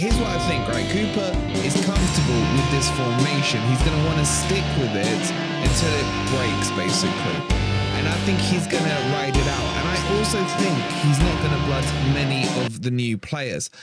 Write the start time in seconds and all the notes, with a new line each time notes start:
Already playing: D3 D4 G4
0.08 G1 G2 D3 G3 F4, kick, ride
0.12 B3 D4
0.42 D3
0.55 G3 B3 D4
0.70 G2 D3 G3 B3 E4, ride
0.74 D4
0.87 G3 B3 D4
1.02 G4
1.19 muted distorted electric guitar stroke
1.31 D4 F4, kick
1.48 G3 B3 D4
1.55 snare
1.64 D3 G3 B3 D4 G4
1.75 snare
1.80 muted distorted electric guitar stroke
1.94 D2 D3 F3 A3 D4 F4, kick, crash
2.26 F3
2.41 F3 A3 D4
2.56 D3 F3 A3 C4 D4, ride
2.71 F3 A3 D4
3.03 muted distorted electric guitar stroke
3.18 D4, snare, ride
3.35 F3 A3 D4
3.49 D3 F3 A3 D4
3.66 muted distorted electric guitar stroke
3.80 D2 D3 F3 A3 D4 F4, kick, ride
4.11 F3
4.27 F3 A3 D4
4.42 D3 F3 A3 C4 D4, ride
4.58 F3 A3 D4
4.74 E4
4.90 muted distorted electric guitar stroke
5.03 D4 E4, snare, ride
5.19 F3 A3 D4
5.35 D3 F3 A3 D4 E4
5.51 muted distorted electric guitar stroke
5.65 G1 G2 D3 G3 B3 D4 F4, kick, crash
5.97 D3
6.11 G3 B3 D4
6.26 G2 D3 G3 B3 D4, ride
6.42 G3 B3 D4
6.58 G4
6.73 muted distorted electric guitar stroke
6.88 F4, snare, ride
7.04 G3 B3 D4
7.20 D3 G3 B3 D4 G4
7.36 muted distorted electric guitar stroke
7.49 G1 G2 D3 G3 B3 D4 A4, kick, ride
7.82 D3
7.96 G3 B3 D4
8.11 G2 D3 G3 B3 D4, ride
8.27 G3 B3 D4
8.43 G4
8.58 muted distorted electric guitar stroke
8.73 F4 G4, snare, ride
8.89 G3 B3 D4
9.04 D3 G3 B3 D4 G4
9.20 muted distorted electric guitar stroke
9.34 D2 D3 F3 A3 D4 F4, kick, crash
9.66 F3
9.81 F3 A3 D4
9.96 D3 F3 A3 C4 D4, ride
10.13 F3 A3 D4
10.44 muted distorted electric guitar stroke
10.58 D4, snare, ride
10.74 F3 A3 D4
10.90 D3 F3 A3 D4
11.06 muted distorted electric guitar stroke
11.19 D2 D3 F3 F4, kick, ride
11.23 A3 D4
11.52 F3
11.68 F3 A3 D4
11.82 D3 F3 A3 C4 D4, ride
11.99 F3 A3 D4
12.14 E4
12.30 muted distorted electric guitar stroke
12.43 D4 C5, snare, ride
12.61 F3 A3 D4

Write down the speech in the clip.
Here's what I think. Right, Cooper is comfortable with this formation. He's going to want to stick with it until it breaks, basically. And I think he's going to ride it out. And I also think he's not going to blood many of the new players.